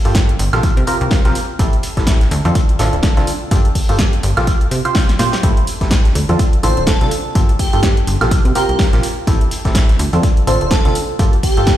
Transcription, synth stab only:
0.05 0.30 G2 medium
0.05 0.30 A#3 medium
0.05 0.30 F4 medium
0.05 0.30 G4 medium
0.05 0.30 A4 medium
0.53 0.62 C3 medium
0.53 0.62 A#3 medium
0.53 0.62 F4 medium
0.53 0.62 G4 medium
0.53 0.62 A4 medium
0.87 1.22 C3 medium
0.87 1.22 C4 medium
0.87 1.22 F4 medium
0.87 1.22 G4 medium
0.87 1.22 A#4 loud
1.25 1.40 C3 medium
1.25 1.40 C4 medium
1.25 1.40 F4 medium
1.25 1.40 G4 medium
1.25 1.40 A#4 medium
1.59 1.76 A2 medium
1.59 1.76 C4 medium
1.59 1.76 E4 medium
1.59 1.76 G4 medium
1.59 1.76 A4 medium
1.97 2.22 A2 medium
1.97 2.22 C4 medium
1.97 2.22 E4 medium
1.97 2.22 G4 medium
1.97 2.22 A4 medium
2.45 2.60 D3 medium
2.45 2.60 C4 medium
2.45 2.60 D4 medium
2.45 2.60 F4 medium
2.45 2.60 A4 loud
2.79 3.14 D3 medium
2.79 3.14 C4 medium
2.79 3.14 D4 medium
2.79 3.14 F4 medium
2.79 3.14 A4 loud
3.17 3.32 D3 medium
3.17 3.32 C4 medium
3.17 3.32 D4 medium
3.17 3.32 F4 medium
3.17 3.32 A4 medium
3.51 3.68 G2 medium
3.51 3.68 A#3 medium
3.51 3.68 F4 medium
3.51 3.68 G4 medium
3.51 3.68 A4 medium
3.89 4.14 G2 medium
3.89 4.14 A#3 medium
3.89 4.14 F4 medium
3.89 4.14 G4 medium
3.89 4.14 A4 medium
4.37 4.46 C3 medium
4.37 4.46 A#3 medium
4.37 4.46 F4 medium
4.37 4.46 G4 medium
4.37 4.46 A4 medium
4.85 5.10 C3 medium
4.85 5.10 C4 medium
4.85 5.10 F4 medium
4.85 5.10 G4 medium
4.85 5.10 C5 medium
5.19 5.36 A2 medium
5.19 5.36 C4 medium
5.19 5.36 F4 medium
5.19 5.36 G4 medium
5.19 5.36 C5 medium
5.43 5.60 A2 medium
5.43 5.60 C4 medium
5.43 5.60 E4 medium
5.43 5.60 G4 medium
5.43 5.60 A4 medium
5.81 6.06 A2 medium
5.81 6.06 C4 medium
5.81 6.06 E4 medium
5.81 6.06 G4 medium
5.81 6.06 A4 medium
6.29 6.44 D3 medium
6.29 6.44 C4 medium
6.29 6.44 D4 medium
6.29 6.44 F4 medium
6.29 6.44 A4 medium
6.63 6.98 D3 medium
6.63 6.98 C4 medium
6.63 6.98 D4 medium
6.63 6.98 F4 medium
6.63 6.98 A4 loud
7.01 7.16 D3 medium
7.01 7.16 C4 medium
7.01 7.16 D4 medium
7.01 7.16 F4 medium
7.01 7.16 A4 medium
7.35 7.52 G2 medium
7.35 7.52 A#3 medium
7.35 7.52 F4 medium
7.35 7.52 G4 medium
7.35 7.52 A4 medium
7.73 7.98 G2 medium
7.73 7.98 A#3 medium
7.73 7.98 F4 medium
7.73 7.98 G4 medium
7.73 7.98 A4 medium
8.21 8.30 C3 medium
8.21 8.30 A#3 medium
8.21 8.30 F4 medium
8.21 8.30 G4 medium
8.21 8.30 A4 medium
8.55 8.90 C3 medium
8.55 8.90 C4 medium
8.55 8.90 F4 medium
8.55 8.90 G4 medium
8.55 8.90 A#4 loud
8.93 9.08 C3 medium
8.93 9.08 C4 medium
8.93 9.08 F4 medium
8.93 9.08 G4 medium
8.93 9.08 A#4 medium
9.27 9.44 A2 medium
9.27 9.44 C4 medium
9.27 9.44 E4 medium
9.27 9.44 G4 medium
9.27 9.44 A4 medium
9.65 9.90 A2 medium
9.65 9.90 C4 medium
9.65 9.90 E4 medium
9.65 9.90 G4 medium
9.65 9.90 A4 medium
10.13 10.28 D3 medium
10.13 10.28 C4 medium
10.13 10.28 D4 medium
10.13 10.28 F4 medium
10.13 10.28 A4 medium
10.47 10.82 D3 medium
10.47 10.82 C4 medium
10.47 10.82 D4 medium
10.47 10.82 F4 medium
10.47 10.82 A4 loud
10.85 11.00 D3 medium
10.85 11.00 C4 medium
10.85 11.00 D4 medium
10.85 11.00 F4 medium
10.85 11.00 A4 medium
11.19 11.36 G2 medium
11.19 11.36 A#3 medium
11.19 11.36 F4 medium
11.19 11.36 G4 medium
11.19 11.36 A4 medium
11.57 11.77 G2 medium
11.57 11.77 A#3 medium
11.57 11.77 F4 medium
11.57 11.77 G4 medium
11.57 11.77 A4 medium

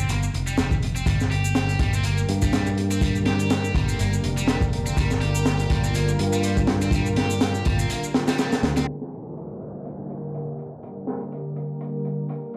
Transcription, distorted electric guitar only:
0.09 0.22 A#3 medium
0.47 0.57 G3 loud
0.58 0.71 G3 medium
0.96 1.06 C4 medium
1.07 1.20 G3 medium
1.31 1.79 G4 medium
1.80 1.92 G3 loud
1.94 2.04 C4 medium
2.04 2.17 A#3 medium
2.42 2.52 G3 loud
2.53 2.66 G3 loud
2.91 3.01 C4 medium
3.02 3.15 G3 medium
3.26 3.74 G4 medium
3.75 3.88 G3 medium
3.89 3.99 C4 medium
4.00 4.13 A#3 medium
4.38 4.47 G3 loud
4.48 4.61 G3 loud
4.86 4.97 C4 medium
4.97 5.10 G3 medium
5.21 5.69 G4 medium
5.71 5.83 G3 loud
5.84 5.94 C4 medium
5.95 6.08 A#3 medium
6.33 6.43 G3 loud
6.44 6.57 G3 loud
6.82 6.92 C4 medium
6.93 7.06 G3 medium
7.17 7.65 G4 medium
7.66 7.78 G3 loud
7.79 7.90 C4 medium
7.90 8.03 A#3 medium
8.28 8.38 G3 loud
8.39 8.52 G3 loud
8.77 8.87 C4 medium

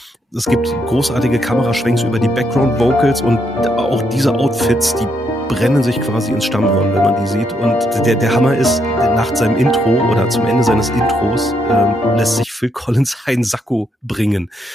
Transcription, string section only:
0.48 4.57 G3 soft
0.48 2.52 G4 soft
0.48 4.57 D5 soft
2.57 4.62 A4 soft
4.62 6.63 C4 soft
4.62 10.68 G4 soft
4.62 6.63 D#5 soft
6.62 12.44 A#4 soft
6.62 12.44 F5 soft
10.67 12.44 F4 soft

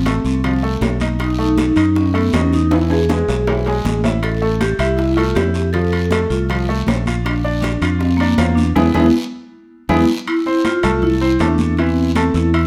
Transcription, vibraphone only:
0.00 0.21 C4 medium
0.26 0.61 C4 medium
1.22 1.30 D#4 medium
1.40 1.57 D#4 medium
1.96 2.05 C#4 medium
2.16 2.33 B3 medium
2.35 2.54 C#4 medium
2.54 2.73 D#4 medium
2.73 2.90 E4 medium
2.91 4.00 G#4 medium
4.23 4.62 A4 medium
4.61 5.00 G4 medium
4.97 5.17 E4 medium
5.16 5.36 F4 medium
5.36 5.75 G4 medium
5.73 6.32 A4 medium
6.30 6.66 F4 medium
7.25 7.60 D4 medium
7.61 7.97 D4 medium
7.99 8.20 C4 medium
8.17 8.57 A#3 medium
8.55 8.64 D4 medium
8.76 8.88 G#3 medium
8.76 8.88 B3 medium
8.76 8.88 E4 medium
8.94 9.07 G#3 medium
8.94 9.07 B3 medium
8.94 9.07 E4 medium
9.89 10.02 G#3 medium
9.89 10.02 B3 medium
9.89 10.02 E4 medium
10.28 10.67 E4 medium
10.66 11.04 F4 loud
11.03 11.42 E4 medium
11.41 11.76 D4 medium
11.79 12.37 C4 medium
12.35 12.67 E4 medium

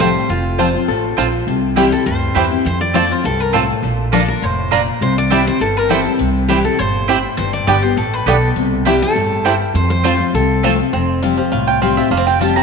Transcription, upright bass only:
0.00 0.15 C2 medium
0.29 0.75 F1 medium
0.88 1.13 A1 medium
1.18 1.43 A#1 medium
1.47 1.93 C2 medium
2.06 2.31 D2 medium
2.35 2.61 E2 medium
2.65 3.11 F2 medium
3.24 3.70 C2 medium
3.83 4.28 A#1 medium
4.42 4.88 F1 medium
5.01 5.47 C2 medium
5.60 6.06 G1 medium
6.20 6.66 C2 medium
6.80 7.25 G1 medium
7.38 7.61 G1 medium
7.67 7.93 G1 medium
7.97 8.22 A1 medium
8.26 8.51 B1 medium
8.56 9.02 C2 medium
9.15 9.61 G1 medium
9.74 10.20 F2 medium
10.33 10.79 C2 medium
10.93 11.39 F1 medium
11.52 11.98 C2 medium
12.11 12.57 F1 medium

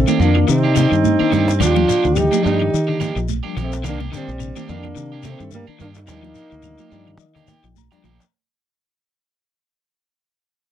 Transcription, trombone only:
0.00 0.21 C4 medium
0.22 0.47 D4 medium
0.49 1.56 D#4 loud
1.63 2.17 F4 loud
2.16 2.44 G4 loud
2.45 3.26 G4 medium
3.61 3.85 C4 medium
3.88 4.00 D4 medium
4.16 4.66 C4 medium
4.73 5.23 D4 loud
5.28 5.52 C4 medium
5.54 5.66 A#3 medium
5.83 5.89 D4 loud
5.97 7.73 D#4 loud

